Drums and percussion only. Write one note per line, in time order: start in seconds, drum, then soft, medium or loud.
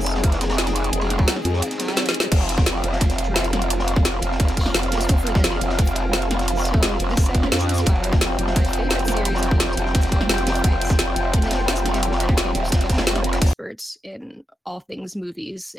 0.06 closed hi-hat medium
0.06 ride medium
0.15 snare medium
0.23 kick loud
0.23 closed hi-hat loud
0.23 ride medium
0.32 snare soft
0.32 closed hi-hat soft
0.41 snare loud
0.41 closed hi-hat medium
0.41 ride medium
0.50 snare loud
0.50 ride medium
0.58 snare loud
0.58 closed hi-hat medium
0.67 snare loud
0.67 snare soft
0.67 closed hi-hat soft
0.67 ride medium
0.76 closed hi-hat medium
0.76 ride medium
0.84 closed hi-hat soft
0.84 ride soft
0.92 closed hi-hat loud
0.92 ride medium
1.01 ride medium
1.10 snare soft
1.10 closed hi-hat medium
1.10 ride soft
1.18 kick loud
1.18 ride medium
1.28 snare loud
1.28 closed hi-hat loud
1.28 ride medium
1.36 snare soft
1.36 ride soft
1.45 closed hi-hat medium
1.45 ride medium
1.54 snare soft
1.62 closed hi-hat loud
1.62 ride medium
1.71 snare soft
1.71 closed hi-hat soft
1.80 snare loud
1.80 closed hi-hat medium
1.80 ride medium
1.88 snare soft
1.96 snare medium
1.96 snare loud
1.96 closed hi-hat medium
1.96 ride medium
2.06 snare medium
2.06 closed hi-hat soft
2.14 closed hi-hat medium
2.14 ride medium
2.20 snare loud
2.20 closed hi-hat soft
2.31 kick loud
2.31 closed hi-hat loud
2.31 crash loud
2.31 ride medium
2.40 ride soft
2.49 closed hi-hat medium
2.49 ride medium
2.58 kick loud
2.58 snare medium
2.58 snare soft
2.66 snare loud
2.66 closed hi-hat loud
2.66 ride medium
2.84 closed hi-hat medium
2.84 ride medium
2.93 snare medium
3.00 kick loud
3.00 snare soft
3.00 closed hi-hat loud
3.00 ride medium
3.10 snare soft
3.10 closed hi-hat soft
3.18 closed hi-hat medium
3.18 ride medium
3.36 snare loud
3.36 closed hi-hat medium
3.36 ride medium
3.44 closed hi-hat soft
3.53 snare medium
3.53 closed hi-hat medium
3.53 ride medium
3.62 closed hi-hat soft
3.70 closed hi-hat loud
3.70 ride medium
3.79 snare medium
3.87 closed hi-hat medium
3.87 ride medium
3.96 kick loud
3.96 snare soft
4.05 snare loud
4.05 closed hi-hat loud
4.05 ride medium
4.14 ride soft
4.22 closed hi-hat medium
4.22 ride medium
4.32 snare soft
4.40 kick loud
4.40 snare soft
4.40 closed hi-hat loud
4.40 ride loud
4.48 snare soft
4.48 closed hi-hat soft
4.57 kick medium
4.57 closed hi-hat medium
4.57 ride medium
4.66 snare medium
4.74 snare loud
4.74 closed hi-hat medium
4.74 ride medium
4.83 closed hi-hat soft
4.92 snare loud
4.92 closed hi-hat medium
4.92 ride medium
5.00 closed hi-hat soft
5.00 ride soft
5.09 kick loud
5.09 closed hi-hat medium
5.09 ride medium
5.18 ride soft
5.27 closed hi-hat medium
5.27 ride medium
5.35 kick loud
5.35 snare medium
5.35 snare soft
5.44 snare loud
5.44 closed hi-hat loud
5.44 ride medium
5.61 closed hi-hat medium
5.61 ride medium
5.70 snare medium
5.79 kick loud
5.79 snare soft
5.79 closed hi-hat loud
5.79 ride medium
5.87 closed hi-hat soft
5.95 closed hi-hat medium
5.95 ride medium
6.13 snare loud
6.13 closed hi-hat medium
6.13 ride medium
6.22 closed hi-hat soft
6.31 snare medium
6.31 closed hi-hat medium
6.31 ride medium
6.39 snare medium
6.39 closed hi-hat soft
6.48 closed hi-hat medium
6.48 ride medium
6.57 snare medium
6.65 closed hi-hat medium
6.65 ride medium
6.74 kick loud
6.74 snare soft
6.83 snare loud
6.83 closed hi-hat medium
6.83 ride medium
6.91 ride soft
6.99 closed hi-hat medium
6.99 ride medium
7.09 snare soft
7.17 kick loud
7.17 snare soft
7.17 closed hi-hat medium
7.17 ride medium
7.26 closed hi-hat soft
7.35 kick medium
7.35 closed hi-hat medium
7.35 ride medium
7.43 snare medium
7.52 snare loud
7.52 closed hi-hat medium
7.52 ride medium
7.61 closed hi-hat soft
7.69 closed hi-hat medium
7.69 ride medium
7.78 snare soft
7.78 closed hi-hat soft
7.86 kick loud
7.86 closed hi-hat medium
7.86 ride medium
7.96 ride soft
8.03 closed hi-hat medium
8.03 ride medium
8.13 kick loud
8.13 snare medium
8.13 snare soft
8.21 snare loud
8.21 closed hi-hat medium
8.21 ride medium
8.38 closed hi-hat medium
8.38 ride medium
8.47 snare medium
8.56 kick loud
8.56 snare soft
8.56 closed hi-hat medium
8.56 ride medium
8.65 snare soft
8.65 closed hi-hat soft
8.73 closed hi-hat medium
8.73 ride medium
8.90 snare loud
8.90 closed hi-hat medium
8.90 ride medium
8.99 closed hi-hat soft
9.08 snare medium
9.08 closed hi-hat medium
9.08 ride medium
9.17 closed hi-hat soft
9.25 closed hi-hat loud
9.25 ride medium
9.34 snare medium
9.43 closed hi-hat medium
9.43 ride medium
9.51 kick loud
9.51 snare soft
9.60 snare loud
9.60 closed hi-hat loud
9.60 ride medium
9.69 ride soft
9.77 closed hi-hat medium
9.77 ride medium
9.86 snare soft
9.95 kick loud
9.95 snare soft
9.95 closed hi-hat loud
9.95 ride medium
10.03 snare soft
10.03 closed hi-hat soft
10.12 kick medium
10.12 closed hi-hat medium
10.12 ride medium
10.21 snare medium
10.29 snare loud
10.29 closed hi-hat medium
10.29 ride loud
10.38 closed hi-hat soft
10.47 snare loud
10.47 closed hi-hat medium
10.47 ride medium
10.55 closed hi-hat soft
10.55 ride soft
10.64 kick loud
10.64 closed hi-hat loud
10.64 ride medium
10.72 ride soft
10.82 closed hi-hat medium
10.82 ride medium
10.90 kick loud
10.90 snare medium
10.90 snare soft
10.99 snare loud
10.99 closed hi-hat medium
10.99 ride medium
11.16 closed hi-hat medium
11.16 ride medium
11.24 ride soft
11.33 kick loud
11.33 snare soft
11.33 closed hi-hat loud
11.33 ride medium
11.42 snare soft
11.42 closed hi-hat soft
11.51 snare loud
11.51 closed hi-hat medium
11.51 ride medium
11.68 snare loud
11.68 closed hi-hat medium
11.68 ride medium
11.77 closed hi-hat soft
11.86 snare medium
11.86 closed hi-hat medium
11.86 ride medium
11.94 snare medium
11.94 closed hi-hat soft
12.03 closed hi-hat loud
12.03 ride medium
12.12 snare medium
12.20 closed hi-hat medium
12.20 ride medium
12.29 kick loud
12.29 snare soft
12.37 snare loud
12.37 closed hi-hat loud
12.37 ride medium
12.47 ride soft
12.55 closed hi-hat medium
12.55 ride medium
12.63 snare soft
12.72 kick loud
12.72 snare loud
12.72 snare soft
12.72 closed hi-hat loud
12.72 ride medium
12.81 snare soft
12.81 closed hi-hat soft
12.89 kick medium
12.89 snare medium
12.89 closed hi-hat medium
12.89 ride medium
12.94 snare medium
12.94 ride medium
12.98 snare loud
12.98 snare soft
12.98 snare medium
12.98 ride medium
13.07 snare loud
13.07 closed hi-hat medium
13.07 ride medium
13.16 snare medium
13.16 closed hi-hat soft
13.24 closed hi-hat medium
13.24 ride medium
13.33 snare soft
13.33 closed hi-hat soft
13.41 kick loud
13.41 closed hi-hat loud
13.41 crash medium
13.41 ride loud